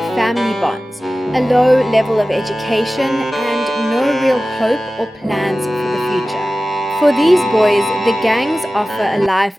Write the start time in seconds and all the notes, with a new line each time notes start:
Already playing: A2 E3 B3 C#4 G4
0.09 F#3
0.36 G3
1.01 F#2
1.26 D2 D3 F3 C4 E4
1.34 G2
2.31 A2
2.98 C3
3.32 D3
4.01 C3
4.32 A2
5.22 G2 D3 F3 A3 B3
5.26 E4
5.31 B2
6.26 G2
7.20 B2 G3 B3 C#4 F4
8.88 A2
9.12 D3 E3
9.17 B2 A3 D4
9.22 E4